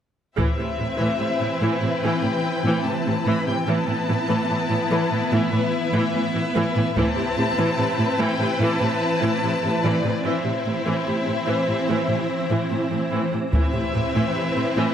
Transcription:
0.37 cello section A2, viola section E3 C4, synth drone E3 C4 E4 B4, violin section E4 B4 E5, taiko
0.58 cello section A2, viola section C3
0.78 cello section A2, viola section C3
0.99 cello section A2, viola section E3
1.20 cello section A2, viola section C3
1.40 cello section A2, viola section C3
1.61 cello section A2, viola section E3
1.82 cello section A2, viola section C3
2.02 cello section A2, viola section E3, violin section G5
2.23 cello section A2, viola section C3
2.64 cello section A2, viola section E3
2.85 cello section A2, viola section C3, violin section A5
3.06 cello section A2, viola section C3
3.26 cello section A2, viola section E3, violin section B5
3.46 cello section A2, viola section C3, violin section G5
3.67 cello section A2, viola section E3 B3, synth drone E3 B3 E4 B4, violin section E4 B4 A5
3.87 cello section A2, viola section E3
4.08 cello section A2, viola section E3
4.28 cello section A2, viola section E3
4.49 cello section A2, viola section E3
4.70 cello section A2, viola section E3
4.91 cello section A2, viola section E3
5.11 cello section A2, viola section E3
5.32 cello section A2, viola section E3, violin section E5
5.52 cello section A2, viola section E3
5.93 cello section A2, viola section E3
6.14 cello section A2, viola section E3
6.34 cello section A2, viola section E3
6.55 cello section A2, viola section E3
6.75 cello section A2, viola section E3
6.96 cello section A2, synth drone E3 C4 E4 B4, viola section E3 C4, violin section E4 B4 A5, taiko
7.17 cello section A2, viola section C3
7.37 cello section A2, viola section C3
7.57 cello section A2, viola section E3
7.78 cello section A2, viola section C3
7.98 cello section A2, viola section C3
8.19 cello section A2, viola section E3, violin section G5
8.39 cello section A2, viola section C3
8.60 cello section A2, viola section E3, violin section A5
8.80 cello section A2, viola section C3
9.22 cello section A2, viola section E3
9.43 cello section A2, viola section C3
9.63 cello section A2, viola section C3
9.84 cello section A2, viola section E3, violin section D5
10.04 cello section A2, viola section C3
10.24 cello section A2, viola section E3 C4, synth drone E3 C4 E4 C5, violin section E4 C5 E5
10.45 cello section A2, viola section C3
10.66 cello section A2, viola section C3
10.86 cello section A2, viola section E3
11.07 cello section A2, viola section C3
11.27 cello section A2, viola section C3
11.47 cello section A2, viola section E3
11.68 cello section A2, viola section C3
11.89 cello section A2, viola section E3
12.09 cello section A2, viola section C3
12.50 cello section A2, viola section E3
12.71 cello section A2, viola section C3
12.91 cello section A2, viola section C3
13.12 cello section A2, viola section E3
13.32 cello section A2, viola section C3
13.52 cello section A2, viola section E3 C4, synth drone E3 C4 E4 B4, violin section E4 B4 E5, taiko
13.73 cello section A2, viola section C3
13.94 cello section A2, viola section C3
14.14 cello section A2, viola section E3
14.35 cello section A2, viola section C3
14.56 cello section A2, viola section C3
14.76 cello section A2, viola section E3

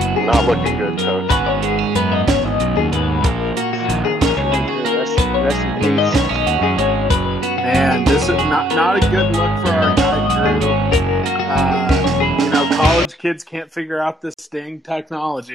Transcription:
Already playing: clean electric guitar F#2 B3 C#4 E4 F#4
0.00 fingered electric bass F#1, clean electric guitar F#3, closed hi-hat
0.16 clean electric guitar G#4
0.32 fingered electric bass C#2, clean electric guitar A#4, kick, snare, closed hi-hat
0.49 fingered electric bass E1, clean electric guitar C#5
0.66 clean electric guitar E2 G#4, closed hi-hat
0.98 clean electric guitar F#2 A#4, closed hi-hat
1.29 fingered electric bass G#1, clean electric guitar G#2 B3 C#4 F#4 B4, kick, closed hi-hat
1.46 clean electric guitar C#5
1.62 clean electric guitar B3 G#4, closed hi-hat
1.79 clean electric guitar C#4
1.95 fingered electric bass F#2, clean electric guitar B3 B4, closed hi-hat
2.12 clean electric guitar D#5
2.27 fingered electric bass G#1, clean electric guitar E2 C#5, kick, snare, closed hi-hat
2.43 fingered electric bass G#1, clean electric guitar D#5
2.60 fingered electric bass B1, clean electric guitar F#2, closed hi-hat
2.76 fingered electric bass D#2, clean electric guitar G#4
2.92 fingered electric bass D#2, clean electric guitar G#2 B4, closed hi-hat
3.24 fingered electric bass A#1, clean electric guitar A#2 A#4, kick, closed hi-hat
3.57 clean electric guitar A#3 F#4, closed hi-hat
3.73 clean electric guitar F#4
3.88 fingered electric bass A#1, clean electric guitar D#3, closed hi-hat
4.05 clean electric guitar G#4
4.21 fingered electric bass A#1, clean electric guitar C#4 A#4, kick, snare, closed hi-hat
4.37 fingered electric bass C#2, clean electric guitar C#5
4.52 clean electric guitar E4 G#4, closed hi-hat
4.68 clean electric guitar F#4
4.85 clean electric guitar A#3 A#4, closed hi-hat
5.17 fingered electric bass B1, clean electric guitar B2 B4, kick, closed hi-hat
5.34 clean electric guitar C#5
5.50 clean electric guitar G#3 G#4, closed hi-hat
5.81 fingered electric bass G#2, clean electric guitar D#3 B4, closed hi-hat
5.98 clean electric guitar D#5
6.12 fingered electric bass B1, clean electric guitar B3 C#5, kick, snare, closed hi-hat
6.29 fingered electric bass B1, clean electric guitar C#4 D#5
6.46 fingered electric bass D#2, clean electric guitar F#4, closed hi-hat
6.61 fingered electric bass F#2, clean electric guitar G#4
6.76 fingered electric bass G#1, clean electric guitar G#3 C#5, closed hi-hat
7.10 fingered electric bass F#1, clean electric guitar F#2 B4, kick, closed hi-hat
7.42 clean electric guitar B3 F#4, closed hi-hat
7.58 clean electric guitar F#4
7.74 fingered electric bass F#1, clean electric guitar F#3, closed hi-hat
7.91 clean electric guitar G#4
8.06 fingered electric bass C#2, clean electric guitar B3 A#4, kick, snare, closed hi-hat
8.22 fingered electric bass E1, clean electric guitar C#4 C#5
8.39 clean electric guitar F#4 G#4, closed hi-hat
8.70 clean electric guitar B3 A#4, closed hi-hat
9.02 fingered electric bass G#1, clean electric guitar G#2 B4, kick, closed hi-hat
9.18 clean electric guitar C#5
9.34 clean electric guitar C#4 G#4, closed hi-hat
9.65 fingered electric bass F#2, clean electric guitar B3 B4, closed hi-hat
9.82 clean electric guitar D#5
9.97 fingered electric bass G#1, clean electric guitar F#4 C#5, kick, snare, closed hi-hat
10.13 fingered electric bass G#1, clean electric guitar D#5
10.28 fingered electric bass B1, clean electric guitar F#4, closed hi-hat
10.44 fingered electric bass D#2, clean electric guitar G#4
10.61 fingered electric bass G#1, clean electric guitar C#4 C#5, closed hi-hat
10.92 fingered electric bass F#1, clean electric guitar F#2 A#4, kick, closed hi-hat
11.23 clean electric guitar A#3 F#4, closed hi-hat
11.40 clean electric guitar F#4
11.55 fingered electric bass F#1, clean electric guitar F#3, closed hi-hat
11.72 clean electric guitar G#4
11.89 fingered electric bass C#2, clean electric guitar C#4 A#4, kick, snare
12.04 fingered electric bass E1, clean electric guitar C#5, snare
12.20 clean electric guitar E4 G#4
12.39 snare
12.52 clean electric guitar A#3 A#4, snare
12.71 snare
12.83 fingered electric bass B1, overdriven electric guitar B2 F#3 B3 D#4, clean electric guitar B4, kick, crash
13.02 clean electric guitar C#5

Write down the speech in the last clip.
Not looking good, coach. Oh, Drew, Drew, rest, rest in peace. Man, this is not not a good look for our guy Drew. Uh, you know, college kids can't figure out this Sting technology.